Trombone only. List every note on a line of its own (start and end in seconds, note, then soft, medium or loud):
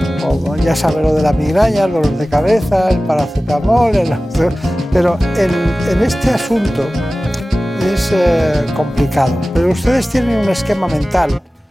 0.00 0.29 G#3 medium
5.23 5.50 G#3 medium
5.52 6.05 G#3 medium
6.11 6.37 C#4 medium
6.40 6.46 C#4 medium
6.57 6.68 A#3 medium
6.67 6.96 G#3 medium
6.99 7.15 A#3 medium
7.14 7.29 C#4 medium
7.28 7.42 G#3 medium
7.43 9.25 G#3 medium